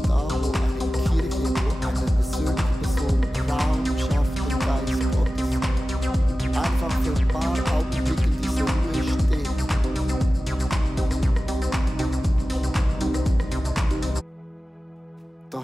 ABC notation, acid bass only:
X:1
M:4/4
L:1/16
Q:"Swing 16ths" 1/4=118
K:Cm
V:1 name="Acid bass" clef=bass
C C, C, C, z2 C C, C, z G, C2 C, C, C, | z2 C C, C, z G, C2 C, C, C, z2 C C, | C, z G, C2 C, C, C, z2 C C, C, z G, C- | C C, C, C, z2 C C, C, z G, C2 C, C, C, |
C, z G, C2 C, C, C, z2 C C, C, z G, C- | C C, C, C, z2 C C, C, z G, C2 C, C, C, | z2 C C, C, z G, C2 C, C, C, z2 C C, |]